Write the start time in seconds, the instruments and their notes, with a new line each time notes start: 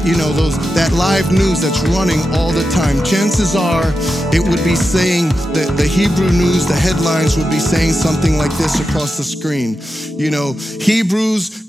Already playing: analog polysynth F#3 A3 C#4 E4 G#4, violin section A3 F#5 E6
0.03 closed hi-hat
0.14 slap bass F#1, open hi-hat
0.27 closed hi-hat
0.38 kick, closed hi-hat
0.52 slap bass E1, closed hi-hat
0.62 analog polysynth F#3 A3 C#4 E4 A4, open hi-hat
0.76 slap bass F#1, closed hi-hat
0.87 kick, snare, closed hi-hat
1.01 slap bass F#1, closed hi-hat
1.12 open hi-hat
1.25 closed hi-hat
1.36 slap bass E1, analog polysynth E3 A3 B3 D4 A4, violin section D5 B5, kick, closed hi-hat
1.50 closed hi-hat
1.62 open hi-hat
1.75 slap bass E1, closed hi-hat
1.86 kick, snare, closed hi-hat
2.00 closed hi-hat
2.11 slap bass E1, open hi-hat
2.24 closed hi-hat
2.35 kick, snare, closed hi-hat
2.49 slap bass D2, closed hi-hat
2.59 analog polysynth E3 A3 B3 D4 B4, open hi-hat
2.73 slap bass E1, closed hi-hat
2.84 kick, snare, closed hi-hat
2.97 slap bass E1, closed hi-hat
3.09 open hi-hat
3.22 closed hi-hat
3.32 slap bass E1, analog polysynth E3 A3 B3 D4 A4, kick, closed hi-hat
3.47 closed hi-hat
3.58 open hi-hat
3.71 slap bass E1, closed hi-hat
3.83 kick, snare, open hi-hat
3.96 closed hi-hat
4.07 slap bass E1, open hi-hat
4.21 closed hi-hat
4.32 kick, closed hi-hat
4.45 slap bass D2, closed hi-hat
4.56 analog polysynth E3 A3 B3 D4 B4, open hi-hat
4.70 slap bass E1, closed hi-hat
4.81 kick, snare, closed hi-hat
4.94 slap bass E1, closed hi-hat
5.06 violin section A3 F#5 G#5 E6, open hi-hat
5.19 closed hi-hat
5.29 slap bass F#1, analog polysynth F#3 A3 C#4 E4 G#4, kick, closed hi-hat
5.44 closed hi-hat
5.55 open hi-hat
5.68 slap bass F#1, closed hi-hat
5.79 kick, snare, closed hi-hat
5.93 closed hi-hat
6.04 slap bass F#1, open hi-hat
6.17 closed hi-hat
6.28 kick, snare, closed hi-hat
6.42 slap bass E1, closed hi-hat
6.52 analog polysynth F#3 A3 C#4 E4 A4, open hi-hat
6.67 slap bass F#1, closed hi-hat
6.78 kick, snare, closed hi-hat
6.91 slap bass F#1, closed hi-hat
7.03 open hi-hat
7.16 closed hi-hat
7.26 slap bass F#1, analog polysynth F#3 A3 C#4 E4 G#4, kick, closed hi-hat
7.40 closed hi-hat
7.52 open hi-hat
7.65 slap bass F#1, closed hi-hat
7.76 kick, snare, open hi-hat
7.90 closed hi-hat
8.01 slap bass F#1, open hi-hat
8.14 closed hi-hat
8.26 kick, closed hi-hat
8.39 slap bass E1, closed hi-hat
8.50 open hi-hat
8.64 slap bass F#1, closed hi-hat
8.75 snare, closed hi-hat
8.88 slap bass C#2, closed hi-hat
9.00 open hi-hat
9.13 closed hi-hat
9.23 analog polysynth E3 A3 B3 D4 A4, violin section E4 E5 D6